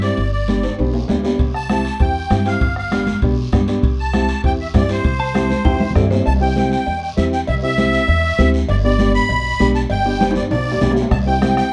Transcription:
Already playing: upright bass G2
0.02 upright piano C4 E4 G4, accordion D5, high timbale, short guiro
0.17 upright bass G1, high timbale, long guiro
0.32 accordion D5
0.48 upright piano B3 D4 G4, high conga, high timbale, short guiro
0.63 high timbale, short guiro
0.79 upright bass B1, upright piano B3 D4 G4, high timbale, long guiro
0.94 low timbale
1.08 upright bass D2, upright piano B3 D4 G4, high conga, low timbale, short guiro
1.24 upright piano B3 D4 G4, low timbale, short guiro
1.39 upright bass C2, bombo low, high timbale, long guiro
1.54 accordion A5, bombo rim
1.69 upright piano C4 E4 G4, bombo rim, high conga, high timbale, short guiro
1.85 high timbale, short guiro
2.00 upright bass E2, upright piano C4 E4 G4, accordion G5, bombo low, high timbale, long guiro
2.30 upright bass G2, upright piano C4 E4 G4, bombo rim, high conga, high timbale, short guiro
2.46 upright piano C4 E4 G4, accordion F5, high timbale, short guiro
2.61 upright bass G1, bombo low, high timbale, long guiro
2.76 accordion F5, bombo rim
2.91 upright piano B3 D4 G4, bombo rim, high conga, high timbale, short guiro
3.07 high conga, high timbale, short guiro
3.22 upright bass B1, upright piano B3 D4 G4, bombo low, high timbale, long guiro
3.52 upright bass G2, upright piano B3 D4 G4, bombo low, bombo rim, high conga, high timbale, short guiro
3.68 upright piano B3 D4 G4, high timbale, short guiro
3.83 upright bass C2, bombo low, high timbale, long guiro
4.00 accordion A5
4.13 upright piano C4 E4 G4, bombo rim, high conga, high timbale, short guiro
4.29 high timbale, short guiro
4.44 upright bass E2, upright piano C4 E4 G4, accordion G5, bombo low, high timbale, long guiro
4.61 accordion E5
4.74 upright bass G2, upright piano C4 E4 G4, accordion D5, bombo low, bombo rim, high conga, high timbale, low timbale, short guiro
4.89 upright piano C4 E4 G4, accordion C5, high timbale, short guiro
5.04 upright bass C2, bombo low, high timbale, long guiro
5.20 clean electric guitar A5
5.34 upright piano C4 E4 G4, bombo rim, high conga, high timbale, short guiro
5.50 high conga, high timbale, short guiro
5.65 upright bass E2, upright piano C4 E4 G4, clean electric guitar G5, bombo low, high timbale, long guiro
5.80 clean electric guitar E5, high conga
5.90 low conga
5.96 upright bass G2, upright piano C4 E4 A4, clean electric guitar D5, bombo low, bombo rim, low timbale, short guiro
6.01 low conga
6.10 upright piano C4 E4 G4, clean electric guitar C5, low conga, low timbale, short guiro
6.26 upright bass C2, accordion A5, cowbell, long guiro
6.41 upright piano C4 E4 G4, accordion G5
6.56 upright piano C4 E4 G4, cowbell, high conga, short guiro
6.72 accordion G5, short guiro
6.87 upright bass E2, cowbell, long guiro
7.03 accordion G5
7.17 upright bass E2, upright piano C4 E4 G4, accordion E5, cowbell, high conga, short guiro
7.33 accordion G5, short guiro
7.47 upright bass C2, accordion E5, cowbell, long guiro
7.63 upright piano C4 E4 G4, accordion E5
7.78 upright piano C4 E4 G4, cowbell, high conga, short guiro
7.93 short guiro
8.08 upright bass E2, cowbell, long guiro
8.38 upright bass D2, upright piano C4 E4 G4, cowbell, high conga, low conga, short guiro
8.54 short guiro
8.69 upright bass G1, accordion D5, cowbell, long guiro
8.84 upright piano B3 D4 G4, accordion D5
8.99 upright piano B3 D4 G4, cowbell, high conga, short guiro
9.15 accordion B5, short guiro
9.29 upright bass B1, cowbell, long guiro
9.59 upright bass B1, upright piano B3 D4 G4, cowbell, high conga, short guiro
9.75 accordion A5, short guiro
9.90 upright bass G1, accordion G5, cowbell, long guiro
10.05 upright piano B3 D4 G4
10.20 upright piano B3 D4 G4, cowbell, high conga, high timbale, short guiro
10.31 high timbale
10.35 accordion D5, high conga, short guiro
10.51 upright bass B1, accordion D5, cowbell, high timbale, long guiro
10.72 low timbale
10.81 upright bass B1, upright piano B3 D4 G4, cowbell, high conga, low conga, low timbale, short guiro
10.91 low timbale
10.96 short guiro
11.01 low timbale
11.11 upright bass C2, accordion A5, bombo low, bombo rim, cowbell, long guiro
11.26 upright piano C4 E4 G4, accordion G5
11.41 upright piano C4 E4 G4, bombo rim, cowbell, high conga, short guiro
11.57 accordion G5, bombo rim, short guiro

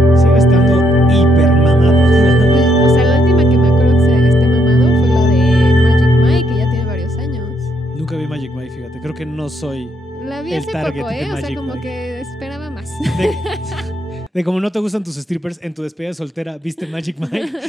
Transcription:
Already playing: synth drone E2 B2, analog synth pad B3 G4 D5, synth texture A4
6.40 synth drone E2 B2, synth texture A4
9.81 analog synth pad E5

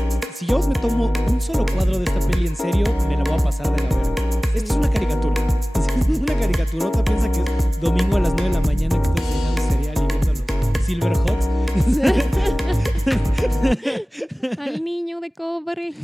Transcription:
Already playing: 808-style bass A#1, synth keys C#4 D#4 G4 A#4
0.11 shaker
0.22 finger snap, cross-stick, shaker
0.36 shaker
0.48 808-style bass G1, synth keys C#4 D#4 G4 A#4, shaker
0.62 shaker
0.75 808-style bass G#1, synth keys B3 D#4 F#4 A#4, finger snap, kick, cross-stick, shaker
0.89 shaker
1.15 synth keys B3 D#4 F#4 A#4, finger snap, cross-stick, shaker
1.28 kick, shaker
1.41 shaker
1.54 808-style bass F#1, synth keys C#4 E4 G#4 A#4, shaker
1.68 finger snap, cross-stick, shaker
1.80 kick, shaker
1.93 shaker
2.06 808-style bass F#1, synth keys C#4 E4 G#4 A#4, finger snap, cross-stick, shaker
2.21 shaker
2.33 finger snap, kick, cross-stick, shaker
2.46 shaker
2.59 synth keys C#4 E4 G#4 A#4, shaker
2.72 kick, shaker
2.85 808-style bass B1, synth keys C#4 D#4 F#4 A#4, finger snap, kick, cross-stick, shaker
3.00 shaker
3.25 synth keys C#4 D#4 F#4 A#4, finger snap, cross-stick, shaker
3.38 kick, shaker
3.52 shaker
3.64 808-style bass A#1, synth keys C#4 D#4 F#4 A#4, shaker
3.78 finger snap, cross-stick, shaker
3.91 808-style bass D#1, synth keys C#4 D#4 G4 A#4, kick, shaker
4.04 shaker
4.17 808-style bass A#1, synth keys C#4 D#4 G4 A#4, finger snap, cross-stick, shaker
4.32 shaker
4.43 finger snap, kick, cross-stick, shaker
4.57 shaker
4.69 808-style bass G1, synth keys C#4 D#4 G4 A#4, shaker
4.83 kick, shaker
4.96 808-style bass G#1, synth keys B3 D#4 F#4 A#4, finger snap, kick, cross-stick, shaker
5.10 shaker
5.36 synth keys B3 D#4 F#4 A#4, finger snap, cross-stick, shaker
5.49 kick, shaker
5.62 shaker
5.75 808-style bass F#1, synth keys C#4 E4 G#4 A#4, shaker
5.89 finger snap, cross-stick, shaker
6.01 kick, shaker
6.14 shaker
6.28 808-style bass F#1, synth keys C#4 E4 G#4 A#4, finger snap, cross-stick, shaker
6.42 shaker
6.54 finger snap, kick, cross-stick, shaker
6.67 shaker
6.80 synth keys C#4 E4 G#4 A#4, shaker
6.93 kick, shaker
7.06 808-style bass B1, synth keys C#4 D#4 F#4 A#4, finger snap, kick, cross-stick, shaker
7.21 shaker
7.34 shaker
7.46 synth keys C#4 D#4 F#4 A#4, finger snap, cross-stick, shaker
7.59 kick, shaker
7.73 shaker
7.85 808-style bass A#1, synth keys C#4 D#4 F#4 A#4, shaker
7.99 finger snap, cross-stick, shaker
8.12 808-style bass D#1, synth keys C#4 D#4 G4 A#4, kick, shaker
8.25 shaker
8.38 808-style bass G1, synth keys G4 A#4, finger snap, cross-stick, shaker
8.52 808-style bass D#1, shaker
8.64 808-style bass D#1, kick, high tom, shaker
8.78 shaker
8.91 808-style bass G1, synth keys C#4 D#4 G4 A#4, mid tom, shaker
9.04 floor tom, shaker
9.17 808-style bass G#1, synth keys B3 D#4 F#4 A#4, finger snap, kick, cross-stick, crash, shaker
9.31 shaker
9.57 synth keys B3 D#4 F#4 A#4, finger snap, cross-stick, shaker
9.70 kick, shaker
9.83 shaker
9.96 808-style bass F#1, synth keys C#4 E4 G#4 A#4, shaker
10.10 finger snap, cross-stick, shaker
10.22 kick, shaker
10.35 shaker
10.48 808-style bass F#1, synth keys C#4 E4 G#4 A#4, finger snap, cross-stick, shaker
10.62 mid tom, shaker
10.75 finger snap, kick, cross-stick, shaker
10.88 shaker
11.01 synth keys C#4 E4 G#4 A#4, mid tom, shaker
11.14 kick, shaker
11.27 808-style bass B1, synth keys C#4 D#4 F#4 A#4, finger snap, kick, cross-stick, shaker
11.42 shaker
11.67 synth keys C#4 D#4 F#4 A#4, finger snap, cross-stick, shaker
11.80 kick, shaker
11.94 shaker
12.06 808-style bass A#1, synth keys C#4 D#4 F#4 A#4, shaker
12.20 finger snap, cross-stick, shaker
12.33 808-style bass D#1, synth keys C#4 D#4 G4 A#4, kick, shaker
12.46 shaker
12.59 808-style bass A#1, synth keys C#4 D#4 G4 A#4, finger snap, cross-stick, shaker
12.72 mid tom, shaker
12.85 finger snap, kick, cross-stick, shaker
12.99 shaker
13.12 808-style bass G1, synth keys C#4 D#4 G4 A#4, clap, mid tom, shaker
13.25 kick, shaker
13.38 808-style bass G#1, synth keys B3 D#4 F#4 A#4, finger snap, kick, cross-stick, shaker
13.52 shaker

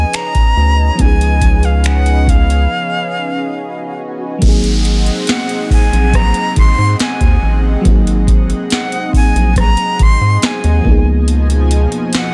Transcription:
Already playing: fm electric piano F3 B3 C#4 D#4 G#4, analog synth pad C#4 B4 D#5 G#5, flute G#5
0.13 flute A#5, finger snap, closed hi-hat
0.35 kick, closed hi-hat
0.57 analog synth bass D2
0.95 fm electric piano F3 B3, closed hi-hat, swell
0.99 analog synth bass C#2, fm electric piano C#4 D#4, flute G#5, kick
1.05 fm electric piano G#4
1.21 closed hi-hat
1.41 kick, closed hi-hat
1.63 flute F5, closed hi-hat
1.84 flute F#5, finger snap, closed hi-hat
2.06 closed hi-hat
2.27 flute F5, kick, closed hi-hat
2.50 closed hi-hat
4.38 analog synth bass G#1, fm electric piano F#3 A#3, analog synth pad C4 G#4 D#5 F#5, kick, closed hi-hat, downlifter
4.43 fm electric piano C4 D#4
4.48 fm electric piano G#4
4.64 closed hi-hat
4.85 closed hi-hat
5.06 closed hi-hat
5.27 flute F#5, snare, closed hi-hat
5.49 closed hi-hat
5.70 analog synth bass A#1, flute G#5, kick, open hi-hat
5.93 analog synth bass A#1, closed hi-hat
6.13 flute A#5, kick, cross-stick, closed hi-hat
6.34 closed hi-hat
6.56 analog synth bass G#1, flute C6, kick, closed hi-hat
6.78 analog synth bass G#2
7.00 flute G#5, snare, closed hi-hat
7.21 analog synth bass D#2, kick, closed hi-hat
7.42 analog synth bass A1
7.81 analog synth bass G#1, fm electric piano F#3 A#3, kick, closed hi-hat
7.86 fm electric piano C4 D#4
7.91 fm electric piano G#4
8.07 closed hi-hat
8.27 kick, closed hi-hat
8.50 closed hi-hat
8.70 flute F#5, snare, closed hi-hat
8.92 closed hi-hat
9.13 analog synth bass A#1, flute G#5, kick, open hi-hat
9.35 analog synth bass A#1, closed hi-hat
9.56 flute A#5, kick, cross-stick, closed hi-hat
9.77 closed hi-hat
9.99 analog synth bass G#1, flute C6, kick, closed hi-hat
10.21 analog synth bass G#2
10.42 flute G#5, snare, closed hi-hat
10.64 analog synth bass D#2, closed hi-hat
10.81 analog synth bass C#2, analog synth pad B2 F3 G#5, fm electric piano F3 A#3, kick
10.86 fm electric piano B3 D#4
10.91 fm electric piano G#4
11.28 closed hi-hat
11.50 closed hi-hat
11.71 closed hi-hat
11.92 closed hi-hat
12.13 snare, closed hi-hat
12.17 flute F#5

